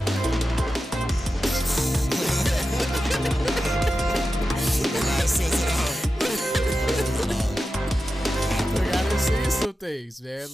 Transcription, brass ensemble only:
0.15 0.26 C4 medium
0.15 0.26 G4 medium
0.15 0.26 C5 loud
0.58 0.65 C4 medium
0.58 0.65 G4 medium
0.58 0.65 C5 medium
0.92 1.03 C4 medium
0.92 1.03 G4 medium
0.92 1.03 C5 loud
1.52 1.59 F4 medium
1.52 1.59 C5 medium
1.52 1.59 F5 medium
2.29 2.39 F4 medium
2.29 2.39 C5 medium
2.29 2.39 F5 medium
2.88 2.99 F4 medium
2.88 2.99 C5 medium
2.88 2.99 F5 medium
3.65 4.23 F4 loud
3.65 4.23 C5 medium
3.65 4.23 F5 loud
4.25 4.31 F4 medium
4.25 4.31 C5 medium
4.25 4.31 F5 loud
5.01 5.12 F4 medium
5.01 5.12 C5 medium
5.01 5.12 F5 medium
5.61 5.72 F4 medium
5.61 5.72 C5 medium
5.61 5.72 F5 medium
6.38 6.95 C4 loud
6.38 6.95 G4 medium
6.38 6.95 C5 loud
6.97 7.04 C4 medium
6.97 7.04 G4 medium
6.97 7.04 C5 medium
7.74 7.85 C4 medium
7.74 7.85 G4 medium
7.74 7.85 C5 medium
8.34 8.44 C4 medium
8.34 8.44 G4 medium
8.34 8.45 C5 loud
9.10 9.65 C4 loud
9.10 9.65 G4 loud
9.10 9.65 C5 loud

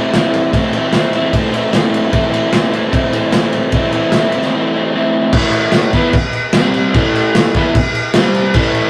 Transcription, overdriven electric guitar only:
0.00 0.53 A2 medium
0.00 0.15 E3 medium
0.00 0.16 A3 medium
0.00 0.17 C4 medium
0.00 0.18 E4 medium
0.16 0.55 E3 medium
0.16 0.55 A3 medium
0.16 0.56 C4 medium
0.16 0.57 E4 medium
0.54 1.34 A2 medium
0.54 0.94 E3 medium
0.54 0.78 A3 medium
0.54 0.77 C4 medium
0.54 0.75 E4 medium
0.75 0.95 A3 medium
0.75 0.96 C4 medium
0.75 0.97 E4 medium
0.95 1.34 E3 medium
0.95 1.18 A3 medium
0.95 1.16 C4 medium
0.95 1.15 E4 medium
1.15 1.35 A3 medium
1.15 1.36 C4 medium
1.15 1.36 E4 medium
1.34 2.10 A2 medium
1.34 1.72 E3 medium
1.34 1.56 A3 medium
1.34 1.54 C4 medium
1.34 1.53 E4 medium
1.53 1.73 A3 medium
1.53 1.74 C4 medium
1.53 1.75 E4 medium
1.72 2.11 E3 medium
1.72 2.12 A3 medium
1.72 2.13 C4 medium
1.72 2.13 E4 medium
2.11 2.91 A2 medium
2.11 2.51 E3 medium
2.11 2.34 A3 loud
2.11 2.32 C4 medium
2.11 2.31 E4 loud
2.31 2.51 A3 medium
2.31 2.52 C4 medium
2.31 2.54 E4 medium
2.51 2.92 E3 medium
2.51 2.75 A3 medium
2.51 2.73 C4 medium
2.51 2.71 E4 medium
2.72 2.92 A3 medium
2.72 2.92 C4 medium
2.72 2.94 E4 medium
2.91 3.72 A2 medium
2.91 3.32 E3 medium
2.91 3.15 A3 medium
2.91 3.14 C4 medium
2.91 3.12 E4 medium
3.13 3.33 A3 medium
3.13 3.34 C4 medium
3.13 3.34 E4 medium
3.32 3.72 E3 medium
3.32 3.74 A3 medium
3.32 3.74 C4 medium
3.32 3.75 E4 medium
3.73 4.13 A2 medium
3.73 4.13 E3 medium
3.73 3.94 A3 medium
3.73 3.93 C4 medium
3.73 3.92 E4 medium
3.93 4.13 A3 medium
3.93 4.15 C4 medium
3.93 4.15 E4 medium
4.14 4.54 E3 medium
4.14 4.36 A3 medium
4.14 4.35 C4 medium
4.14 4.33 E4 medium
4.34 4.55 A3 medium
4.34 4.56 C4 medium
4.34 4.56 E4 medium
4.54 4.94 A2 medium
4.54 4.92 E3 medium
4.54 4.76 A3 medium
4.54 4.75 C4 medium
4.54 4.73 E4 medium
4.75 4.94 A3 medium
4.75 4.94 C4 medium
4.75 4.96 E4 medium
4.93 5.32 E3 medium
4.93 5.33 A3 medium
4.93 5.34 C4 medium
4.93 5.34 E4 medium
5.34 5.94 A2 medium
5.34 5.93 E3 medium
5.34 5.94 A3 loud
5.94 6.14 E3 medium
5.94 6.13 B3 medium
5.94 6.14 E4 loud
6.54 6.94 C3 medium
6.54 6.94 G3 loud
6.54 6.94 C4 loud
6.95 7.54 A2 medium
6.95 7.54 E3 medium
6.95 7.55 A3 loud
7.56 7.74 E3 medium
7.56 7.75 B3 loud
7.56 7.75 E4 loud
8.15 8.54 C3 loud
8.15 8.54 G3 loud
8.15 8.55 C4 loud
8.55 8.90 A2 medium
8.55 8.90 E3 loud
8.55 8.90 A3 loud

